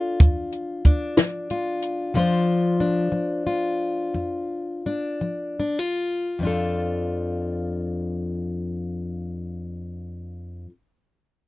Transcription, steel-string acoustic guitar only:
Already playing: D4 F4 A4
0.21 F2
0.86 D4
1.17 F3
1.51 F4
2.14 F2 F3 D4 F4 C5
2.80 D4
3.12 F3
3.47 F4
4.14 F2
4.86 D4
5.21 F3
5.60 D4
5.79 F4
6.39 F2 F3 D4
6.45 F4 A4

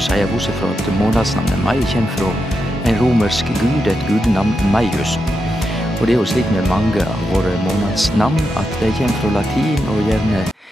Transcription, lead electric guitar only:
0.11 C#5
2.85 F#5
3.37 E5
3.90 F#5
4.23 G#5
4.93 E5
5.63 C#5
6.65 D#5
7.01 E5
8.37 B4
8.90 G#5
9.43 F#5
9.78 E5
10.29 D#5

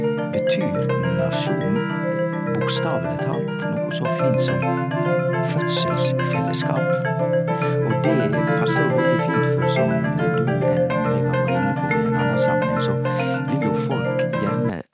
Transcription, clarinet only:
Already playing: D4
0.33 E4
3.76 F4
4.07 F4
4.37 F4
4.66 F4
4.96 F4
5.26 F4
5.57 F4
5.85 F4
6.15 F4
6.45 F4
6.75 F4
7.20 E4
7.49 E4
7.78 E4
8.09 E4
8.38 E4
8.68 E4
8.98 E4
9.29 E4
9.58 E4
9.88 E4
10.17 E4
10.62 D4
10.92 D4
11.22 D4
11.52 D4
11.81 D4
12.11 D4
12.42 D4
12.71 D4
13.02 D4
13.32 D4
13.61 D4
14.05 E4
14.35 E4
14.65 E4

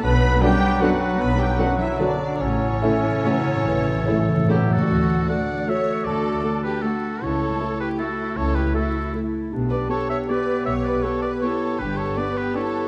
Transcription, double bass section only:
0.03 B1
1.20 B1
2.41 A1
3.67 A1
4.90 D2
6.05 D2
7.22 C#2
8.37 C#2
9.53 B1
10.66 B1
11.80 G1

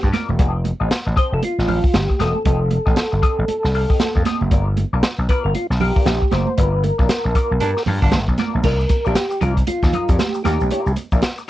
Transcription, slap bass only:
0.03 G2
0.29 E1
0.39 F1
0.81 A1
1.07 A1
1.32 F1
1.43 muted slap bass stroke
1.58 A1
1.94 G1
2.20 E1
2.46 F1
2.87 A1
3.13 G1
3.39 A1
3.49 muted slap bass stroke
3.64 C2
4.16 F2
4.41 F#1
4.51 G1
4.93 B1
5.18 B1
5.45 G1
5.55 muted slap bass stroke
5.70 B1
6.06 A#1
6.32 F#1
6.58 G1
6.99 B1
7.25 A#1
7.51 B1
7.62 G2
7.87 G2
8.03 G1
8.14 G1
8.28 B1
8.55 A#1
8.64 C2
9.06 A#1
9.42 C2
9.68 muted slap bass stroke
9.83 D#2
10.09 F2
10.46 D#2
10.61 B1
10.86 C2
11.12 A#1

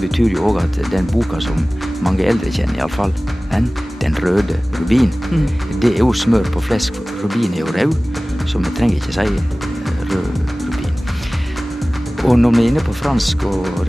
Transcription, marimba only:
0.11 B3
0.24 D4
0.48 B3
0.59 D4
0.84 B3
0.97 D4
1.08 B4
1.21 D4
1.33 F#3
1.57 D4
1.70 F#4
1.81 D4
2.06 B3
2.19 D4
2.43 B3
2.55 D4
2.79 B3
2.92 D4
3.04 B4
3.17 D4
3.28 F#3
3.52 D4
3.65 F#4
3.76 D4
4.01 B3
4.14 D4
4.38 B3
4.50 D4
4.74 B3
4.87 D4
4.99 B4
5.12 D4
5.23 F#3
5.47 D4
5.60 F#4
5.72 D4
5.96 B3
6.09 D4
6.34 B3
6.69 B3
6.82 D4
6.94 B4
7.06 D4
7.18 B4
7.31 A3
7.42 F#4
7.56 B3
7.67 E4
7.91 B3
8.04 D4
8.29 B3
8.53 D4
8.65 B3
8.78 D4
8.89 B4
9.14 F#3
9.38 D4
9.51 F#4
9.62 D4
9.87 B3
10.00 D4
10.24 B3
10.35 D4
10.49 D4
10.60 B3
10.73 D4
10.84 B4
11.09 F#3
11.33 D4
11.46 F#4
11.57 D4
11.82 B3
11.95 D4
12.19 B3
12.30 D4
12.43 D4
12.55 B3
12.68 D4
12.79 B4
13.04 F#3
13.28 D4
13.41 F#4
13.52 D4
13.77 B3

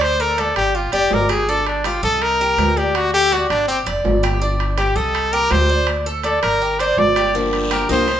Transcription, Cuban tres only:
Already playing: D5
0.20 A4
0.38 D5
0.75 G4
0.93 D5
1.29 G4
1.49 D4
1.85 G4
2.03 D#5
2.41 G4
2.77 D5
3.14 A4
3.32 D5
3.68 G4
3.86 D5
4.23 G4
4.42 D4
4.78 G4
4.96 D#5
5.33 G4
5.69 D5
6.06 A4
6.24 D5
6.62 G4
6.80 D5
7.17 G4
7.35 D4
7.71 G4
7.89 D#5

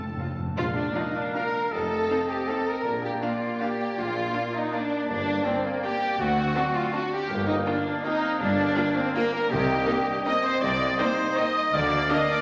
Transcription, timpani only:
0.01 F2
0.09 F2
0.17 F2
0.24 F2
0.32 F2
0.39 F2
0.46 F2
0.56 A#2

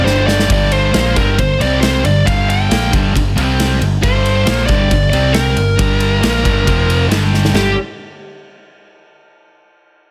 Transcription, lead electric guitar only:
0.05 C5
0.27 D5
0.52 D5
0.73 C5
1.16 A#4
1.40 C5
1.62 D5
1.81 C5
2.05 D5
2.26 F5
2.50 G5
4.04 C5
4.66 D5
5.10 D5
5.33 A#4
7.56 G4

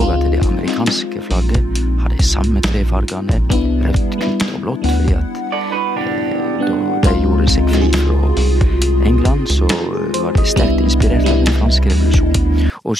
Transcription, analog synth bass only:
0.00 C#2
1.30 A#1
2.20 C2
2.63 A#1
3.30 A#1
3.51 C2
4.84 D2
7.04 C#2
8.37 C2
9.26 C#2
9.49 C#2
10.57 C2
11.90 D2

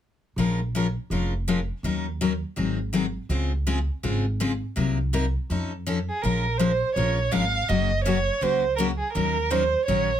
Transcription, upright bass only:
0.36 A#1
1.10 F1
1.83 D#2
2.57 G#1
3.29 C#2
4.03 G#1
4.77 C2
5.50 F2
6.23 A#1
6.96 A#1
7.32 G#1
7.69 F#1
8.41 C#2
9.15 D#2
9.88 A#1

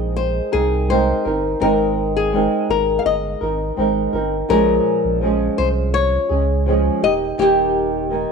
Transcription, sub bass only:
Already playing: A#1
0.53 C2
1.26 G1
1.61 G#1
2.69 G#1
3.05 G1
3.42 G#1
3.78 G#1
4.14 G1
4.50 A#1
5.05 A#1
5.58 C2
6.30 C#2
7.03 D#1
7.39 D#1

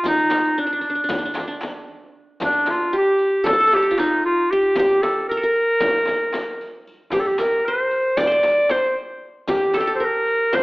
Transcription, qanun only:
Already playing: F4 G4
0.06 D#4
0.31 D#4
0.58 D4
0.67 D4
0.73 D4
0.81 D4
0.90 D4
0.95 D4
1.04 D4
1.11 D4
1.18 D4
1.25 D4
1.34 D4
1.40 D4
1.48 D4
2.42 D4
2.93 G4
3.44 A4
3.53 A4
3.60 A4
3.67 A4
3.76 A4
3.83 A4
3.91 F4
3.99 D#4
4.53 G4
4.79 G4
5.31 A#4
5.37 A4
5.43 A#4
7.13 G4
7.40 A#4
7.68 C5
8.21 D5
8.27 C5
8.32 D5
8.71 C5
9.48 G4
9.74 A4
9.81 G4
9.87 A4
10.00 A#4
10.53 C5

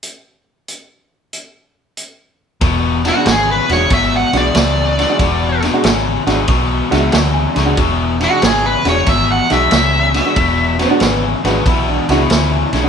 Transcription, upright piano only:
3.05 D4 F#4
3.16 G#3 D4 F#4
3.70 G#3 D4 F#4
4.34 G#3 D4 F#4
4.99 D4 F#4
5.09 G#3 D4 F#4
5.63 D4 F#4
5.73 G#3 D4 F#4
6.27 G#3 D4 F#4
6.91 G#3 D4 F#4 E5
7.12 F#5
7.34 G#5
7.54 D4 G#4 B5
7.65 G#3 D4 F#4
8.20 D4 F#4
8.30 G#3 D4 F#4
8.85 G#3 D4 F#4
9.50 G#3 D4 F#4
10.14 D4 F#4
10.26 G#3 D4 F#4
10.79 D4 F#4
10.91 G#3 D4 F#4
11.45 G#3 D4 F#4
12.10 G#3 D4 F#4
12.73 D4 G#4
12.83 G#3 D4 F#4

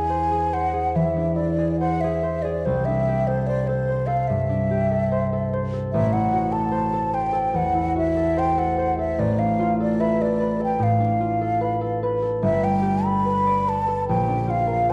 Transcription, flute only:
Already playing: G#5
0.54 F#5
0.96 E5
1.36 D5
1.80 F#5
2.01 E5
2.42 D5
2.65 C5
2.85 E5
3.27 C5
3.47 D5
3.67 C5
4.07 F5
4.27 E5
5.92 E5
6.13 F#5
6.52 A5
7.14 G5
7.56 F#5
7.98 E5
8.39 G5
8.59 F#5
8.99 E5
9.19 D5
9.39 F5
9.81 D5
10.00 E5
10.22 D5
10.64 G5
10.83 F5
12.43 E5
12.64 G5
13.05 B5
13.69 A5
14.08 G5
14.50 F5

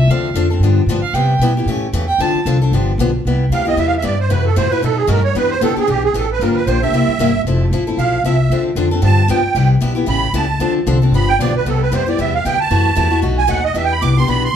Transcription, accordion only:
3.52 F5
3.68 D#5
3.79 E5
3.87 F5
3.97 E5
4.04 D5
4.20 C5
4.30 B4
4.46 A4
4.57 C5
4.70 B4
4.84 A4
4.97 G#4
5.08 A#4
5.24 C#5
5.36 B4
5.50 C5
5.63 A4
5.79 G#4
5.90 G4
6.04 G#4
6.17 A4
6.32 B4
6.42 A#4
6.56 B4
6.67 C5
6.82 E5
7.99 F5
8.25 E5
9.05 A5
9.30 G5
10.09 B5
10.35 A5
11.15 B5
11.28 G5
11.41 D5
11.56 B4
11.68 A4
11.82 B4
11.94 C5
12.09 D5
12.20 E5
12.34 F5
12.46 G5
12.60 A5
13.38 G#5
13.49 F#5
13.65 D#5
13.76 E5
13.85 G5
13.92 B5
14.02 D6
14.17 C6
14.29 B5
14.45 C6

